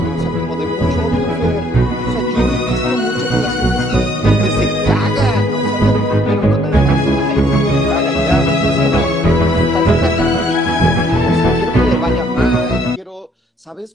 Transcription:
Already playing: french horn section B3 G#4, analog synth pad B3 E4 G#4 B4, felt piano E4, viola section G#4, violin section B4 B5
0.03 cello section E2, synth pluck B3, viola section B3
0.19 tuba E1, double bass section E1, cello section E2, viola section G#3, synth pluck E4
0.34 cello section E2, synth pluck E3, viola section E4
0.49 violin section B4 B5
0.65 cello section E2, viola section G#3, synth pluck E4
0.81 double bass section E1, tuba E1, cello section E2, synth pluck E3, felt piano C#4 C#5, viola section E4
0.96 cello section E2, viola section B3, synth pluck E4
1.11 double bass section E1, tuba E1, cello section E2, viola section G#3, synth pluck B3, violin section G#4 G#5
1.27 cello section E2, synth pluck E3, viola section E4
1.42 double bass section E1, tuba E1, cello section E2, viola section B3, synth pluck E4
1.73 double bass section B1, tuba B1, cello section B2, french horn section D#3, analog synth pad D#3 F#4, synth pluck B3, viola section D#4 F#4, violin section B4 B5
1.90 cello section B2, viola section B3, synth pluck D#4
2.05 double bass section B1, tuba B1, cello section B2, viola section F#3, synth pluck B4
2.36 double bass section B1, tuba B1, cello section B2, synth pluck B3, viola section D#4, violin section D#5 D#6
2.52 cello section B2, viola section B3, synth pluck F#4
2.68 double bass section B1, tuba B1, cello section B2, viola section F#3, synth pluck B4, violin section E5 E6
2.84 cello section B2, synth pluck B3, viola section D#4
2.99 violin section F#5 F#6
3.15 cello section B2, viola section F#3, synth pluck B4
3.30 double bass section B1, tuba B1, cello section B2, synth pluck B3, viola section D#4
3.46 cello section B2, viola section B3, synth pluck B4
3.62 double bass section B1, tuba B1, cello section B2, viola section F#3, synth pluck F#4
3.77 cello section B2, synth pluck B3, viola section D#4
3.92 tuba B1, double bass section B1, cello section B2, viola section B3, synth pluck B4, felt piano C#5, violin section D#5 D#6
4.23 double bass section G#1, tuba G#1, cello section G#2, synth pluck G#3, analog synth pad B3 G#4 B4, french horn section B3, viola section B3 G#4, violin section D#5 D#6
4.39 cello section G#2, viola section G#3, synth pluck B3
4.54 double bass section G#1, tuba G#1, cello section G#2, viola section D#3, synth pluck G#4
4.85 double bass section G#1, tuba G#1, cello section G#2, synth pluck G#3, viola section B3, violin section B4 B5
5.01 cello section G#2, viola section G#3, synth pluck D#4
5.16 double bass section G#1, tuba G#1, cello section G#2, viola section D#3, synth pluck G#4
5.32 cello section G#2, synth pluck G#3, viola section B3
5.49 violin section B4 B5
5.64 cello section G#2, viola section D#3, synth pluck G#4
5.80 double bass section G#1, tuba G#1, cello section G#2, synth pluck G#3, viola section B3, felt piano D#4 D#5
5.94 cello section G#2, viola section G#3, synth pluck G#4
6.11 tuba G#1, double bass section G#1, cello section G#2, viola section D#3, synth pluck D#4
6.27 cello section G#2, synth pluck G#3, viola section B3
6.42 tuba G#1, double bass section G#1, cello section G#2, viola section G#3, synth pluck G#4, felt piano C#5
6.72 tuba C#2, cello section C#2, double bass section C#2, synth pluck C#3, analog synth pad E3 C#4 C#5, french horn section E3 C#4, viola section G#3 G#4, violin section G#4 G#5
6.89 cello section C#2, viola section E3, synth pluck E3
7.05 tuba C#2, double bass section C#2, cello section C#2, viola section C#3, synth pluck C#4, felt piano E4
7.36 tuba C#2, double bass section C#2, cello section C#2, synth pluck C#3, viola section G#3, violin section C#5 C#6
7.52 cello section C#2, viola section E3, synth pluck G#3
7.68 double bass section C#2, cello section C#2, tuba C#2, viola section C#3, synth pluck C#4, violin section D#5 D#6
7.84 cello section C#2, synth pluck C#3, viola section G#3
8.00 violin section E5 E6
8.15 cello section C#2, viola section C#3, synth pluck C#4
8.30 double bass section C#2, cello section C#2, tuba C#2, synth pluck C#3, viola section G#3
8.46 cello section C#2, viola section E3, synth pluck C#4
8.62 double bass section C#2, tuba C#2, cello section C#2, viola section C#3, synth pluck G#3
8.77 cello section C#2, synth pluck C#3, viola section G#3
8.93 cello section C#2, tuba C#2, double bass section C#2, viola section E3, synth pluck C#4, violin section C#5 C#6
9.24 tuba E1, double bass section E1, cello section E2, synth pluck E3, viola section G#3 E4, analog synth pad B3 B4 E5, french horn section E4, violin section B4 B5
9.40 cello section E2, viola section E3, synth pluck G#3
9.55 tuba E1, double bass section E1, cello section E2, viola section E3, synth pluck E4
9.86 tuba E1, double bass section E1, cello section E2, synth pluck E3, viola section G#3, violin section E5 E6, felt piano E5
10.02 cello section E2, viola section E3, synth pluck B3
10.19 tuba E1, double bass section E1, cello section E2, viola section E3, synth pluck E4, violin section F#5 F#6
10.34 cello section E2, synth pluck E3, viola section G#3
10.51 violin section G#5 G#6
10.65 cello section E2, viola section E3, synth pluck E4
10.81 tuba E1, double bass section E1, cello section E2, synth pluck E3, viola section G#3
10.96 cello section E2, viola section E3, synth pluck E4
11.12 tuba E1, double bass section E1, cello section E2, viola section E3, synth pluck B3, violin section A4 A5
11.28 cello section E2, synth pluck E3, viola section G#3
11.44 tuba E1, double bass section E1, cello section E2, viola section E3, synth pluck E4, felt piano F#4 F#5
11.74 tuba B1, double bass section B1, cello section B2, viola section D#3 B3, analog synth pad F#3 F#5, french horn section B3, synth pluck B3, violin section B4 B5
11.91 cello section B2, viola section F#3, synth pluck D#4
12.06 double bass section B1, tuba B1, cello section B2, viola section D#3, synth pluck B4
12.37 double bass section B1, tuba B1, cello section B2, french horn section D#3, synth pluck B3, viola section B3, violin section D#5 D#6
12.53 cello section B2, viola section F#3, synth pluck F#4
12.68 tuba B1, double bass section B1, cello section B2, viola section D#3, synth pluck B4, violin section E5 E6
12.84 cello section B2, synth pluck B3, viola section B3

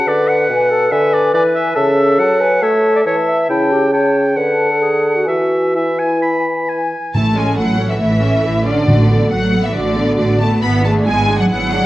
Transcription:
0.07 bassoon D3, clarinet B4, oboe D5, flute section F#5
0.29 oboe F#5
0.49 bassoon B2, flute section G#5
0.71 clarinet A4, flute section A5
0.91 bassoon D3, clarinet B4, oboe E5, flute section G#5
1.13 oboe D5
1.33 bassoon E3, clarinet B4, oboe D5, flute section G#5
1.55 oboe E5
1.75 bassoon C#3, clarinet A4, oboe E5, flute section A5
2.19 bassoon F#3, oboe F#5, flute section A5
2.40 clarinet B4, flute section G#5
2.62 bassoon A3, clarinet C#5, oboe E5, flute section A5
2.96 clarinet D5
3.05 bassoon E3, clarinet C#5, oboe E5, flute section A5
3.28 clarinet E5
3.48 bassoon C#3, clarinet E4, oboe G5, flute section A5
3.71 clarinet G4
3.92 clarinet C#5, oboe G5, flute section A5
4.35 bassoon D3, clarinet B4, oboe F#5, flute section A5
4.70 clarinet A4
4.82 clarinet G#4
5.16 clarinet F#4
5.27 bassoon E3, clarinet F#4, oboe E5, flute section G#5
5.75 clarinet E4, oboe E5, flute section G#5
5.99 oboe G#5
6.23 oboe B5
6.69 oboe G#5
7.14 double bass section A1, timpani A2, cello section A3, viola section A3 E4, violin section A5
7.35 cello section G#3, viola section C#4 A4, violin section G#5
7.57 double bass section A1, cello section F#3, viola section A3 E4, violin section F#5
7.79 viola section C#4 A4
7.89 cello section E3, violin section E5
8.00 double bass section A1, cello section E3, viola section A3 E4, violin section E5
8.22 viola section C#4 A4
8.44 double bass section A1, viola section A3 E4
8.66 cello section D3, viola section C#4 A4, violin section D5
8.88 double bass section A1, timpani A2, viola section A3 F#4
9.10 viola section B3 A4
9.32 double bass section A1, cello section F#3, viola section A3 F#4, violin section F#5
9.53 viola section B3 A4
9.64 cello section E3, violin section E5
9.75 double bass section A1, cello section D3, viola section A3 F#4, violin section D5
9.97 viola section B3 A4
10.19 double bass section A1, viola section A3 F#4
10.40 cello section A3, viola section B3 A4, violin section A5
10.62 double bass section G#1, cello section B3, viola section B3 E4, violin section B5
10.84 cello section A3, viola section D4 G#4, violin section A5
11.06 double bass section G#1, cello section G#3, viola section B3 E4, violin section G#5
11.29 viola section D4 G#4
11.39 cello section F#3, violin section F#5
11.50 double bass section G#1, cello section F#3, viola section B3 E4, violin section F#5
11.72 viola section D4 G#4

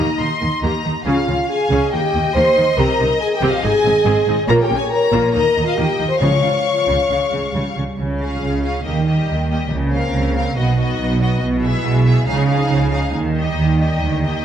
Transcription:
Already playing: viola section A#3 G4, french horn section D#4, violin section D#5 A#5
0.19 double bass section D#2, cello section D#3, viola section A#3 D#4, violin section C6
0.41 double bass section D#2, cello section D#3, viola section A#3
0.62 double bass section D#2, cello section D#3, viola section A#3 G4, violin section A#5
0.84 double bass section D#2, cello section D#3, viola section A#3 D#4
1.06 double bass section C#2, cello section C#3, viola section C#4 G#4, french horn section F4, violin section F5
1.27 double bass section C#2, cello section C#3, viola section C#4 F4
1.49 french horn section G#4, violin section G#5
1.70 double bass section C#2, cello section C#3, viola section C#4 G#4
1.92 double bass section D#2, cello section D#3, viola section A#3 D#4, french horn section G4, violin section D#5 G5
2.13 double bass section D#2, cello section D#3, viola section A#3
2.34 double bass section D#2, cello section D#3, viola section A#3 G4, french horn section C5, violin section C6
2.55 double bass section D#2, cello section D#3, viola section A#3 D#4
2.77 double bass section C2, cello section C3, viola section C4 G4, french horn section A#4, violin section A#5
3.00 double bass section C2, cello section C3, viola section C4 D#4
3.20 french horn section G#4, violin section G#5
3.35 french horn section G4, violin section G5
3.42 double bass section C2, cello section C3, viola section C4 G4
3.49 french horn section F4, violin section F5
3.62 double bass section G#1, cello section G#2, viola section C4 D#4, french horn section G#4, violin section G#5
3.84 double bass section G#1, cello section G#2, viola section C4
4.05 double bass section G#1, cello section G#2, viola section C4 G#4
4.27 double bass section G#1, cello section G#2, viola section C4 D#4
4.48 double bass section A#1, cello section A#2, viola section A#3 F4, french horn section A#4, violin section C#5 A#5
4.63 french horn section G4, violin section G5
4.69 double bass section A#1, cello section A#2, viola section A#3 C#4
4.77 french horn section G#4, violin section G#5
4.91 french horn section A#4, violin section A#5
5.12 double bass section A#1, cello section A#2, viola section A#3 F4
5.33 double bass section D#2, cello section D#3, viola section A#3 D#4, french horn section A#4, violin section D#5 A#5
5.55 double bass section D#2, cello section D#3, viola section A#3
5.64 french horn section F4, violin section F5
5.75 double bass section D#2, cello section D#3, viola section A#3 G4, french horn section G4, violin section G5
5.99 double bass section D#2, cello section D#3, viola section A#3 D#4
6.09 french horn section C5, violin section C6
6.19 double bass section C#2, cello section C#3, timpani C#3, viola section F3 G#4, french horn section C#5, violin section F5
6.23 violin section C#6
6.42 double bass section C#2, cello section C#3, viola section F3 F4
6.66 viola section F3
6.87 double bass section C#2, cello section C#3
7.10 double bass section C#2, cello section C#3, viola section G#3
7.33 double bass section C#2, cello section C#3
7.54 double bass section C#2, cello section C#3, viola section G3
7.76 double bass section C#2, cello section C#3
7.98 double bass section C#2, cello section C#3, french horn section G#3 F4
8.19 viola section C#4, violin section G#4 F5
8.42 double bass section C#2, cello section C#3
8.62 viola section C#4, violin section G#4 F5
8.84 double bass section D#2, cello section D#3, french horn section G3 D#4, viola section A#3, violin section G4 D#5
9.06 viola section A#3, violin section G4 D#5
9.28 double bass section D#2, cello section D#3
9.50 viola section A#3, violin section G4 D#5
9.70 double bass section C#2, timpani C#3, cello section C#3, french horn section A#3 C4
9.93 viola section C4, violin section A#4 F5
10.14 double bass section C#2, cello section C#3
10.36 viola section C4, violin section A#4 F5
10.56 double bass section B1, cello section B2, french horn section F#3 D#4, viola section B3, violin section F#4 D#5
10.78 viola section B3, violin section F#4 D#5
10.99 double bass section B1, cello section B2
11.20 viola section B3, violin section F#4 D#5
11.41 double bass section B1, cello section B2, french horn section G#3 E4
11.62 viola section B3, violin section G#4 E5
11.83 double bass section B1, cello section B2
12.06 viola section B3, violin section G#4 E5
12.26 double bass section C#2, cello section C#3, french horn section F3 D#4, viola section D#4, violin section G#4 F5
12.48 viola section D#4, violin section G#4 F5
12.70 double bass section C#2, cello section C#3
12.92 viola section D#4, violin section G#4 F5
13.13 double bass section D#2, cello section D#3, french horn section G3
13.35 viola section D#4, violin section G4 D#5
13.57 double bass section D#2, cello section D#3
13.79 viola section D#4, violin section G4 D#5
14.01 double bass section D#2, cello section D#3
14.24 viola section D#4, violin section G4 D#5

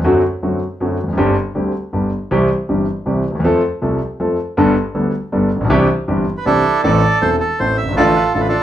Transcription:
0.04 grand piano F#2 D3 F#3 A3 C4 F#4
0.43 grand piano F#2 D3 F#3 A3 C4 F#4
0.80 grand piano F#2 D3 F#3 A3 C4 F#4
1.04 grand piano E2
1.08 grand piano F2
1.13 grand piano F#2
1.17 grand piano G1 G2 D3 G3 C4 G4
1.55 grand piano D2 D3 G3 C4 G4
1.93 grand piano G1 G2 D3 G3 B3 G4
2.31 grand piano C2 C3 E3 G3 C4 G4
2.69 grand piano G1 G2 E3 G3 C4 G4
3.06 grand piano C2 C3 E3 G3 C4 G4
3.30 grand piano D2
3.35 grand piano D#2
3.40 grand piano E2
3.44 grand piano F2 F3 A3 C4 A4
3.81 grand piano C2 C3 F3 A3 C4 A4
4.20 grand piano F2 F3 A3 C4 A4
4.57 grand piano G1 G2 G3 B3 D4 A4
4.95 grand piano D2 D3 G3 B3 D4 A4
5.32 grand piano G1 G2 G3 B3 D4 A4
5.56 grand piano A1
5.61 grand piano A#1 B1
5.70 grand piano C2 C3 E3 C4 D4 G4
6.08 grand piano G1 G2 E3 C4 D4 G4
6.38 bandoneon B4
6.45 grand piano C2 C3 E3 C4 D4 G4, bandoneon D4 E4 A4
6.83 grand piano A1 A2 E3 A3 C4 A4, bandoneon A4 D5
7.22 grand piano E1 E2 E3 A3 C4 A4, bandoneon C5
7.40 bandoneon A4
7.59 grand piano A1 A2 E3 A3 C4 A4, bandoneon C5
7.77 bandoneon E5
7.83 grand piano F#1
7.88 grand piano G1 G#1
7.97 grand piano A1 A2 D3 F3 A3 F4, bandoneon F4 A4 D5
8.16 bandoneon B4
8.34 grand piano A1 A2 D3 F3 A3 F4, bandoneon A4
8.41 bandoneon B4
8.48 bandoneon D4 F4 A4

